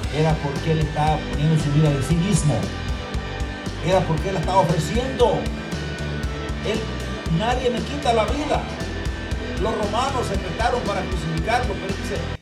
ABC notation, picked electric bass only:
X:1
M:4/4
L:1/8
Q:1/4=116
K:G
V:1 name="Picked electric bass" clef=bass
G,,, E,, G,,, G,,, G,,,2 G,,, G,,, | G,,, G,,, E,,,2 G,,,2 G,,, G,,, | D,, B,, D,, D,, D,,2 D,, D,, | D,, D,, B,,,2 D,,2 D,, D,, |
E,,, D,, E,,, E,,, E,,,2 E,,, E,,, | E,,, E,,, D,,2 E,,,2 E,,, E,,, |]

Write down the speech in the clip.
era porque él estaba poniendo su vida de sí mismo. Era porque él la estaba ofreciendo. Él, nadie me quita la vida. Los romanos se prestaron para crucificarlo, pero él dice,